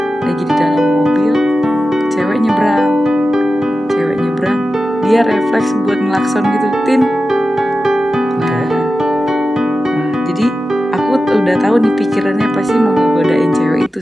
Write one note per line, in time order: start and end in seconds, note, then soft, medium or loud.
0.00 0.98 A3 medium
0.00 0.21 B3 medium
0.00 0.55 C#4 medium
0.00 1.41 G4 medium
0.00 1.55 A4 medium
0.21 1.05 B3 medium
0.49 2.48 D4 loud
0.77 2.77 B4 medium
1.05 2.19 B3 medium
1.35 1.91 F#4 medium
1.63 4.96 A3 medium
1.92 3.39 F#4 medium
2.20 3.05 B3 medium
2.49 5.02 D4 medium
2.77 4.82 B4 medium
3.05 3.61 B3 medium
3.33 3.89 G4 medium
3.62 4.17 B3 medium
3.89 5.37 G4 medium
4.18 4.45 B3 medium
4.46 5.59 B3 medium
4.74 6.72 A4 medium
5.03 6.50 D4 medium
5.31 5.88 F#4 medium
5.59 6.16 B3 medium
5.88 7.35 F#4 medium
6.17 8.13 B3 medium
6.44 7.01 C#4 medium
6.73 8.70 A4 medium
7.01 7.57 C#4 medium
7.29 7.84 G4 medium
7.57 9.06 C#4 medium
7.85 9.34 G4 medium
8.13 8.41 B3 medium
8.42 9.55 B3 loud
8.70 10.90 A4 medium
9.00 10.97 D4 medium
9.28 9.85 F#4 medium
9.56 10.13 B3 medium
9.85 10.76 F#4 medium
10.13 10.41 B3 medium
10.42 11.54 B3 medium
10.70 11.27 G4 medium
10.98 12.96 D4 medium
11.27 11.83 G4 medium
11.55 12.11 B3 medium
11.83 13.30 G4 medium
12.12 12.40 B3 medium
12.40 13.52 B3 loud
12.69 13.86 A4 medium
12.96 13.86 D4 medium
13.24 13.80 F#4 medium
13.53 13.86 B3 medium
13.81 13.86 F#4 medium